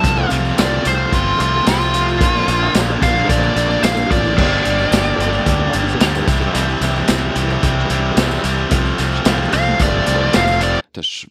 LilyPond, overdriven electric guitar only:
\new Staff \with { instrumentName = "Overdriven electric guitar" } { \time 4/4 \key f \major \tempo 4 = 111 <c f a c' f'>8 <c f a c' f'>8 <c f a c' f'>8 <c f a c' f'>8 <c f a c' f'>8 <c f a c' f'>8 <c f a c' f'>8 <c f a c' f'>8 | <bes, d bes d' f'>8 <bes, d bes d' f'>8 <bes, d bes d' f'>8 <bes, d bes d' f'>8 <bes, d bes d' f'>8 <bes, d bes d' f'>8 <bes, d bes d' f'>8 <bes, d bes d' f'>8 | <g, d g bes d' g'>8 <g, d g bes d' g'>8 <g, d g bes d' g'>8 <g, d g bes d' g'>8 <g, d g bes d' g'>8 <g, d g bes d' g'>8 <g, d g bes d' g'>8 <c e g c' e'>8 | <c e g c' e'>8 <c e g c' e'>8 <c e g c' e'>8 <c e g c' e'>8 <c e g c' e'>8 <c e g c' e'>8 <c e g c' e'>8 <c e g c' e'>8 |
<c f a c' f'>8 <c f a c' f'>8 <c f a c' f'>8 <c f a c' f'>8 <c f a c' f'>8 <c f a c' f'>8 <c f a c' f'>8 <c f a c' f'>8 | }